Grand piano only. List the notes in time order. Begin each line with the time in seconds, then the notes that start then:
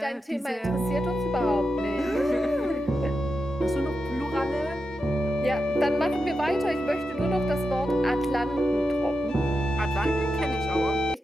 0.64 B1
1.40 D4 F#4 D5
2.15 D4 F#4 D5
2.88 C#2
3.60 E4 F#4 C#5
4.32 E4 F#4 C#5
5.02 D2
5.75 D4 F#4 B4
6.47 D4 F#4 B4
7.19 B1
7.88 D4 F#4 B4
8.57 D4 F#4 B4
9.34 C#2
10.05 E4 A4
10.75 E4 A4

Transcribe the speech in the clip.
dein Thema diese- interessiert uns überhaupt nicht. Hast du noch Plurale? Ja, dann machen wir weiter. Ich möchte nur noch das Wort Atlanten droppen. Atlanten kenne ich aber. Ich